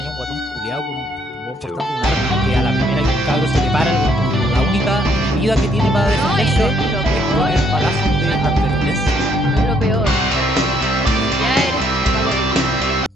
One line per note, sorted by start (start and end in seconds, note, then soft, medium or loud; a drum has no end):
0.00 1.03 D3 medium
0.00 0.27 D4 medium
0.00 1.49 F#5 medium
0.27 1.54 D4 medium
0.51 1.53 A4 medium
0.78 1.28 F#4 medium
1.04 2.04 D3 medium
1.30 1.79 F#4 medium
1.54 2.04 A4 medium
1.80 2.05 F#4 medium
1.80 2.03 A4 medium
2.03 2.27 C2 medium
2.03 2.28 C3 medium
2.03 3.30 C3 medium
2.03 2.28 G3 medium
2.03 2.28 C4 medium
2.03 2.30 G4 loud
2.03 kick loud
2.03 floor tom medium
2.03 crash medium
2.16 mid tom medium
2.28 2.52 C2 medium
2.28 2.52 C3 medium
2.28 2.52 G3 medium
2.28 2.54 G3 medium
2.28 2.82 G4 medium
2.41 floor tom medium
2.54 2.77 C3 medium
2.54 2.78 C3 medium
2.54 3.79 G3 medium
2.54 2.78 G3 medium
2.54 kick loud
2.79 3.02 C2 medium
2.79 3.03 C3 medium
2.79 3.03 G3 medium
2.79 3.53 C4 medium
2.79 3.07 E4 medium
2.79 floor tom medium
3.04 3.28 C2 medium
3.04 3.28 C3 medium
3.04 3.29 G3 medium
3.04 3.29 C4 loud
3.04 4.30 E4 medium
3.04 kick loud
3.04 floor tom medium
3.08 3.30 G4 loud
3.29 3.53 C2 medium
3.29 3.53 C3 medium
3.29 3.53 G3 medium
3.29 4.83 D4 medium
3.29 3.57 G4 medium
3.29 floor tom medium
3.54 3.78 C2 medium
3.54 3.78 C3 medium
3.54 3.78 G3 medium
3.54 4.79 C4 medium
3.54 4.08 F#4 medium
3.54 kick loud
3.54 snare medium
3.54 mid tom medium
3.79 4.04 C2 medium
3.79 4.04 C3 medium
3.79 4.29 G3 medium
3.79 4.04 G3 medium
3.79 4.04 C4 medium
3.79 floor tom medium
3.79 mid tom medium
4.05 4.28 C2 medium
4.05 5.31 C3 medium
4.05 4.29 C3 medium
4.05 4.29 G3 medium
4.05 4.30 E4 medium
4.05 kick loud
4.05 floor tom medium
4.18 mid tom medium
4.30 4.54 C2 medium
4.30 4.53 C3 medium
4.30 4.55 G3 medium
4.30 4.53 G3 medium
4.30 5.28 D4 medium
4.42 floor tom medium
4.55 5.02 C2 medium
4.55 4.78 C3 medium
4.55 5.79 G3 medium
4.55 4.78 G3 medium
4.55 kick loud
4.80 5.03 C3 medium
4.80 5.03 G3 medium
4.80 5.55 C4 medium
4.80 floor tom medium
5.05 5.52 C2 medium
5.05 5.29 C3 medium
5.05 5.29 G3 medium
5.05 5.29 C4 loud
5.05 6.06 E4 medium
5.05 kick loud
5.05 floor tom medium
5.29 5.54 C3 medium
5.29 5.54 G3 medium
5.29 7.30 D4 medium
5.29 floor tom medium
5.56 6.02 C2 medium
5.56 5.79 C3 medium
5.56 5.79 G3 medium
5.56 6.06 C4 medium
5.56 kick loud
5.56 snare medium
5.56 mid tom medium
5.80 6.04 C3 medium
5.80 6.05 G3 medium
5.80 6.04 G3 medium
5.80 6.27 A4 loud
5.80 floor tom medium
5.80 mid tom medium
6.05 6.29 G1 medium
6.05 6.30 G2 loud
6.05 6.31 D3 loud
6.05 6.55 G3 medium
6.05 6.31 G3 loud
6.05 kick loud
6.05 floor tom medium
6.18 mid tom medium
6.29 6.54 G1 medium
6.29 6.54 G2 medium
6.29 6.54 D3 medium
6.29 6.80 B3 medium
6.29 6.78 G4 loud
6.43 floor tom medium
6.56 6.79 G2 medium
6.56 6.79 D3 medium
6.56 7.80 G3 medium
6.56 kick loud
6.79 7.04 G1 medium
6.79 7.04 G2 medium
6.79 7.04 D3 medium
6.79 7.55 B3 medium
6.79 7.03 G4 medium
6.79 floor tom medium
7.04 7.29 G1 medium
7.04 7.30 G2 medium
7.04 7.30 D3 medium
7.04 7.30 G3 loud
7.04 7.39 E4 loud
7.04 8.32 A4 medium
7.04 kick loud
7.04 floor tom medium
7.30 7.54 G1 medium
7.30 7.54 G2 medium
7.30 7.54 D3 medium
7.30 8.56 D4 medium
7.30 floor tom medium
7.40 7.77 F#4 medium
7.56 7.79 G1 medium
7.56 7.79 G2 medium
7.56 7.79 D3 medium
7.56 8.30 B3 medium
7.56 kick loud
7.56 snare medium
7.56 mid tom medium
7.78 8.04 G1 medium
7.78 8.04 G2 medium
7.78 8.04 G3 medium
7.78 9.76 G4 medium
7.78 floor tom medium
7.78 mid tom medium
7.82 8.04 D3 medium
7.82 8.05 G3 medium
8.05 8.29 G1 loud
8.05 8.28 G2 medium
8.05 8.29 D3 medium
8.05 8.54 G3 medium
8.05 kick loud
8.05 floor tom medium
8.30 8.54 G1 medium
8.30 8.54 G2 medium
8.30 8.54 D3 medium
8.30 8.79 B3 medium
8.44 floor tom medium
8.55 9.02 G1 medium
8.55 8.79 G2 medium
8.55 8.79 D3 medium
8.55 9.80 G3 medium
8.55 kick loud
8.69 floor tom medium
8.80 9.04 G2 medium
8.80 9.04 D3 medium
8.80 9.56 B3 medium
8.80 floor tom medium
9.06 9.53 G1 medium
9.06 9.30 G2 medium
9.06 9.31 D3 medium
9.06 9.31 G3 loud
9.06 10.06 A4 medium
9.06 kick loud
9.06 snare medium
9.19 snare medium
9.30 9.55 G2 medium
9.30 9.55 D3 medium
9.30 10.06 D4 medium
9.44 high tom medium
9.57 10.03 B1 medium
9.57 9.80 G2 medium
9.57 9.80 D3 medium
9.57 10.07 B3 medium
9.57 kick loud
9.57 mid tom medium
9.81 10.04 G2 medium
9.81 10.05 D3 medium
9.81 10.06 G3 medium
9.81 floor tom medium
9.94 floor tom medium
10.06 10.26 C2 medium
10.06 10.30 C3 loud
10.06 10.31 G3 loud
10.06 10.32 C4 loud
10.06 10.33 F#5 loud
10.06 kick loud
10.06 crash loud
10.31 10.51 C2 medium
10.31 10.56 C3 medium
10.31 10.56 G3 medium
10.31 10.56 C4 medium
10.31 11.05 E5 medium
10.31 ride medium
10.56 10.76 C2 medium
10.56 10.81 C3 medium
10.56 10.81 G3 medium
10.56 10.81 C4 medium
10.56 snare loud
10.56 ride loud
10.81 11.01 C2 medium
10.81 11.05 C3 medium
10.81 11.06 G3 medium
10.81 11.05 C4 medium
10.81 ride medium
11.05 11.26 A2 medium
11.05 11.31 C3 loud
11.05 11.31 G3 loud
11.05 11.32 C4 loud
11.05 11.44 D5 medium
11.05 kick loud
11.05 ride loud
11.32 11.51 C2 medium
11.32 11.54 C3 medium
11.32 11.56 G3 medium
11.32 11.55 C4 medium
11.32 ride medium
11.41 11.81 C5 medium
11.56 11.75 E2 medium
11.56 11.79 C3 medium
11.56 11.82 G3 medium
11.56 11.81 C4 medium
11.56 snare loud
11.56 ride loud
11.77 12.00 C2 medium
11.77 12.03 C3 medium
11.77 12.26 E5 medium
11.82 12.04 G3 medium
11.82 12.04 C4 medium
11.82 ride medium
12.04 12.25 C2 loud
12.04 12.28 C3 medium
12.04 12.30 G3 loud
12.04 12.29 C4 loud
12.04 kick loud
12.04 ride medium
12.26 12.50 C2 medium
12.26 12.54 C3 medium
12.26 12.55 G3 medium
12.26 12.52 D5 medium
12.31 12.55 C4 medium
12.31 ride medium
12.52 12.74 C2 medium
12.52 12.80 C3 medium
12.52 12.81 G3 medium
12.52 12.81 C4 medium
12.52 13.01 E5 loud
12.52 snare loud
12.52 ride medium
12.80 13.00 C2 medium
12.80 13.05 C3 medium
12.80 13.05 G3 medium
12.80 13.05 C4 medium
12.80 ride medium